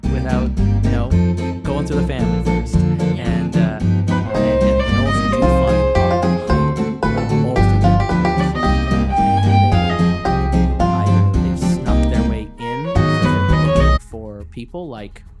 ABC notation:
X:1
M:4/4
L:1/8
Q:"Swing" 1/4=223
K:Cm
V:1 name="Violin"
z8 | z8 | z8 | z6 =B c- |
c3 d2 e2 c- | c6- c z | z8 | z6 d e- |
e2 z g2 a g2 | f e3 z4 | z8 | z4 z B2 _d |
[K:G#m] d2 B2 d c d2 |]
V:2 name="Five-string banjo"
z8 | z8 | z8 | z8 |
E8 | F2 A2 G F A2 | c4 =B =A3 | G2 F G =B G2 z |
G8 | A4 G4 | F8 | E4 z4 |
[K:G#m] F8 |]
V:3 name="Steel-string acoustic guitar"
[C,G,B,EG] z [C,G,B,EG] z [C,G,B,EG] z [C,G,B,EG] z | [F,CE=A] z [F,CEA] z [F,CEA] z [F,CEA] z | [D,F,B,D=A] z [D,F,B,DA] z [D,F,B,DA] z [D,F,B,DA] z | [D,F,CDA] z [D,F,CDA] z [F,=B,^DG] z [F,B,DG] z |
[C,G,B,EG] z [C,G,B,EG] z [C,G,B,EG] z [C,G,B,EG] [B,EG] | [C,F,CEA] z [C,F,CEA] z [C,F,CEA] z [C,F,CEA] [CEA] | [D,=A,C^F=A] z [D,A,CFA] z [D,A,CFA] z [D,A,CFA] [CFA] | [D,F,=B,DG] z [D,F,B,DG] z [D,F,B,DG] z [D,F,B,DG] [B,DG] |
[C,G,B,EG] z [C,G,B,EG] z [C,G,B,EG] z [C,G,B,EG] [B,EG] | [F,CEA] z [F,CEA] z [F,CEA] z [F,CEA] [CEA] | [C,F,CDG] z [C,F,CDG] z [C,F,CDG] z [C,F,CDG] [CDG] | [C,G,B,EG] z [C,G,B,EG] z4 z |
[K:G#m] [D,F,B,DG] z [D,F,B,DG] z [D,F,B,DG] z [D,F,B,DG] z |]
V:4 name="Steel-string acoustic guitar"
[C,G,B,EG] z [C,G,B,EG] z [C,G,B,EG] z [C,G,B,EG] z | [F,CE=A] z [F,CEA] z [F,CEA] z [F,CEA] z | [D,F,B,D=A] z [D,F,B,DA] z [D,F,B,DA] z [D,F,B,DA] z | [D,F,CDA] z [D,F,CDA] z [F,=B,^DG] z [F,B,DG] z |
[C,G,B,EG] z [C,G,B,EG] z [C,G,B,EG] z [C,G,B,EG] z | [C,F,CEA] z [C,F,CEA] z [C,F,CEA] z [C,F,CEA] z | [D,=A,C^F=A] z [D,A,CFA] z [D,A,CFA] z [D,A,CFA] z | [D,F,=B,DG] z [D,F,B,DG] z [D,F,B,DG] z [D,F,B,DG] z |
[C,G,B,EG] z [C,G,B,EG] z [C,G,B,EG] z [C,G,B,EG] z | [F,CEA] z [F,CEA] z [F,CEA] z [F,CEA] z | [C,F,CDG] z [C,F,CDG] z [C,F,CDG] z [C,F,CDG] z | [C,G,B,EG] z [C,G,B,EG] z4 z |
[K:G#m] [D,F,B,DG] z [D,F,B,DG] z [D,F,B,DG] z [D,F,B,DG] z |]
V:5 name="Upright bass" clef=bass
C,,4 G,,,4 | F,,4 C,,4 | B,,,4 F,,4 | D,,4 G,,,4 |
C,,4 G,,,4 | C,,4 F,,4 | D,,4 =A,,,4 | G,,,4 D,,4 |
C,,4 G,,4 | F,,4 C,,4 | G,,4 D,,4 | C,,4 z4 |
[K:G#m] G,,2 F,,2 D,,2 B,,,2 |]